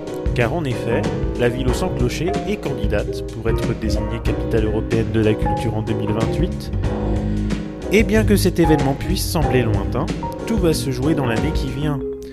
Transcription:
Already playing: D#3 G#3 C#4 F#4 A#4 B4
0.07 D#3 G#3 C#4 F#4 B4, muted upright bass stroke, closed hi-hat
0.26 B1, kick, closed hi-hat
0.40 A#1, closed hi-hat
0.71 D#3 G#3 C#4 F#4 B4, closed hi-hat
0.92 G#1 B3 F#4 A#4
1.03 C2 E3 A3 D4 G4 B4, snare, clap, closed hi-hat
1.23 kick
1.35 closed hi-hat
1.57 A1
1.68 B1 D#3 G#3 C#4 F#4 B4, kick, closed hi-hat
1.99 kick, closed hi-hat
2.34 snare, clap, closed hi-hat
2.65 D#3 G#3 C#4 F#4 B4, muted upright bass stroke, closed hi-hat
2.84 C#2, kick
2.99 A#1, closed hi-hat
3.28 closed hi-hat
3.49 B1 C#4 D#4 A#4, kick
3.62 snare, clap, closed hi-hat
3.83 C#2
3.93 A#1 C#4 D#4, kick, closed hi-hat
3.97 A#4
4.26 B1 D#3 G#3 C#4 F#4 B4, kick, closed hi-hat
4.57 kick, closed hi-hat
4.91 snare, clap, closed hi-hat
5.23 D#3 G#3 C#4 F#4 B4, muted upright bass stroke, closed hi-hat
5.42 D#2, kick
5.57 B1, closed hi-hat
5.87 D#3 G#3 C#4 F#4 B4, closed hi-hat
6.07 A#1 C#4 D#4 A#4
6.20 C#2, snare, clap, closed hi-hat
6.39 kick
6.52 closed hi-hat
6.73 F#1
6.83 G#1 D#3 G#3 C#4 F#4 B4, kick, closed hi-hat
7.16 kick, closed hi-hat
7.37 closed hi-hat
7.50 snare, clap, closed hi-hat
7.80 D#3 G#3 C#4 F#4 B4, muted upright bass stroke, closed hi-hat
8.00 B1, kick, closed hi-hat
8.14 G#1, closed hi-hat
8.45 closed hi-hat
8.65 A#1 B3 F#4 A#4, kick
8.79 snare, clap, closed hi-hat
8.99 B1
9.09 F#1, kick, closed hi-hat
9.41 G#1 D#3 G#3 C#4 F#4 B4, kick, closed hi-hat
9.74 kick, closed hi-hat
10.08 snare, clap, closed hi-hat
10.38 D#3 G#3 C#4 F#4 A#4, muted upright bass stroke, open hi-hat
10.48 B4
10.58 B1, kick, closed hi-hat
10.72 A#1, closed hi-hat
11.02 D#3 G#3 C#4 F#4 B4, closed hi-hat
11.23 G#1 B3 F#4 A#4
11.35 F#1 D#3 G#3 C#4 F#4 A#4, snare, clap, closed hi-hat
11.55 kick
11.67 closed hi-hat

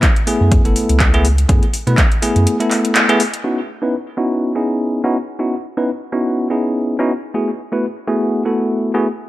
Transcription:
0.02 kick, clap, closed hi-hat
0.16 closed hi-hat
0.27 A3 B3 E4 G#4, open hi-hat
0.41 F#2
0.52 kick, closed hi-hat
0.65 F#1 A3 B3 E4 A4, closed hi-hat
0.76 open hi-hat
0.89 C#2, closed hi-hat
1.00 kick, clap, closed hi-hat
1.14 A3 B3 E4 G#4, closed hi-hat
1.25 open hi-hat
1.38 closed hi-hat
1.49 F#2 A3 B3 E4 G#4, kick, closed hi-hat
1.63 closed hi-hat
1.74 open hi-hat
1.87 B2 A3 B3 E4 B4, closed hi-hat
1.98 kick, clap, closed hi-hat
2.12 closed hi-hat
2.22 A3 B3 E4 G#4, open hi-hat
2.36 F#2, closed hi-hat
2.47 closed hi-hat
2.60 A3 B3 E4 A4, closed hi-hat
2.71 clap, open hi-hat
2.85 closed hi-hat
2.95 clap, closed hi-hat
3.09 A3 B3 E4 G#4, closed hi-hat
3.20 open hi-hat
3.34 closed hi-hat
3.44 B3 C#4 D#4 E4 F#4
3.82 B3 C#4 D#4 E4 B4
4.17 B3 C#4 D#4 E4 F#4
4.55 B3 C#4 D#4 E4 G#4
5.04 B3 C#4 D#4 E4 F#4
5.39 B3 C#4 D#4 E4 F#4
5.77 B3 C#4 D#4 E4 B4
6.12 B3 C#4 D#4 E4 F#4
6.50 B3 C#4 D#4 E4 G#4
6.99 B3 C#4 D#4 E4 F#4
7.34 A3 B3 E4 F#4 G#4
7.72 A3 B3 E4 F#4 B4
8.07 A3 B3 E4 F#4 G#4
8.45 A3 B3 E4 F#4 A4
8.94 A3 B3 E4 F#4 G#4

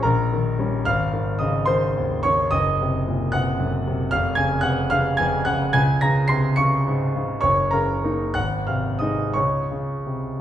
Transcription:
0.03 A#1 A#4 A#5
0.33 D#3
0.59 G3 C#4
0.85 G#1 F5 F6
1.13 D#3
1.39 C#3 D#5 D#6
1.66 D#3 C5 C6
1.97 D#2
2.23 D#3 C#5 C#6
2.51 F#1 D#5 D#6
2.82 C3
3.08 A#2
3.32 C3 F#5 F#6
3.59 F#2
3.87 C3
4.11 F1 F5 F6
4.35 C#3 G#5 G#6
4.61 C3 F#5 F#6
4.90 C#3 F5 F6
5.17 F2 G#5 G#6
5.45 C#3 F#5 F#6
5.73 C#2 G#5 G#6
6.01 C#3 A#5 A#6
6.28 C3 C6 C7
6.56 C#3 C#6 C#7
6.87 G#2
7.16 C#3
7.41 F#1 C#5 C#6
7.71 C#3 A#4 A#5
8.04 A#3 D#4
8.34 G#1 F#5 F#6
8.67 C3 F5 F6
8.99 G#3 D#4 D#5 D#6
9.33 C#2 C#5 C#6
9.71 C#3
10.07 C3

